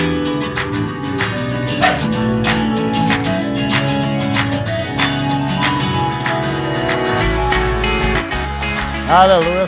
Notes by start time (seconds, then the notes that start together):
Already playing: E2 E3 D4 G4
0.26 C#2 C#3
0.43 B1 B2
0.61 A1 A2 D4
0.96 G1 G2 C#4
1.14 A1 A2
1.31 B1 B2 B3 D5
1.67 C#2 C#3 D4
1.84 D2 D3
2.01 B1 B2 E4 B4
2.19 F#4
2.36 E4
2.54 D4
2.72 A1 A2 C#4 A4
2.89 G#5
3.08 F#5
3.25 E5
3.43 B1 B2 D5
3.78 C#2 C#3 C#5
4.14 A1 A2 F#5
4.50 D5
4.67 E5
4.84 C#2 C#3 C#4 F#5
5.21 G#5
5.39 A5
5.57 D4 B5
5.92 E4 G#5
6.10 F#5
6.28 C#2 C#3 E5
6.63 B1 B2 D5
6.81 E5
6.99 A1 A2 F#4 F#5
7.36 B1 B2 G#5
7.54 A5
7.71 C#2 C#3 F#5
7.90 D2 D3
8.08 C#2 C#3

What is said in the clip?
Aleluia.